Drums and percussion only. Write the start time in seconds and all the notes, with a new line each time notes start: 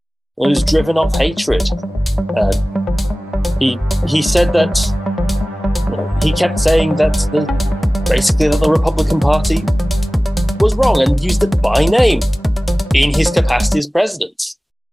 0.68 open hi-hat
1.14 open hi-hat
1.60 open hi-hat
2.06 open hi-hat
2.52 open hi-hat
2.99 open hi-hat
3.45 open hi-hat
3.91 open hi-hat
4.37 open hi-hat
4.83 open hi-hat
5.29 open hi-hat
5.75 open hi-hat
6.22 open hi-hat
6.68 open hi-hat
7.14 open hi-hat
7.60 open hi-hat
7.83 kick, closed hi-hat
7.95 closed hi-hat
8.06 open hi-hat
8.18 closed hi-hat
8.29 kick, closed hi-hat
8.41 closed hi-hat
8.52 open hi-hat
8.64 closed hi-hat
8.75 kick, closed hi-hat
8.87 closed hi-hat
8.99 open hi-hat
9.10 closed hi-hat
9.22 kick, closed hi-hat
9.33 closed hi-hat
9.45 open hi-hat
9.57 closed hi-hat
9.68 kick, closed hi-hat
9.80 closed hi-hat
9.91 open hi-hat
10.03 closed hi-hat
10.14 kick, closed hi-hat
10.26 closed hi-hat
10.37 open hi-hat
10.49 closed hi-hat
10.60 kick, closed hi-hat
10.72 closed hi-hat
10.83 open hi-hat
10.95 closed hi-hat
11.06 kick, closed hi-hat
11.18 closed hi-hat
11.29 open hi-hat
11.41 closed hi-hat
11.52 kick, closed hi-hat
11.64 closed hi-hat
11.75 open hi-hat
11.87 closed hi-hat
11.98 kick, closed hi-hat
12.10 closed hi-hat
12.21 open hi-hat
12.33 closed hi-hat
12.45 kick, closed hi-hat
12.56 closed hi-hat
12.68 open hi-hat
12.79 closed hi-hat
12.91 kick, closed hi-hat
13.03 closed hi-hat
13.14 open hi-hat
13.26 closed hi-hat
13.37 kick, closed hi-hat
13.49 closed hi-hat
13.60 open hi-hat
13.72 closed hi-hat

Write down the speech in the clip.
was driven off hatred. Uh, he he said that he kept saying that the basically that the Republican Party was wrong and used it by name in his capacity as president,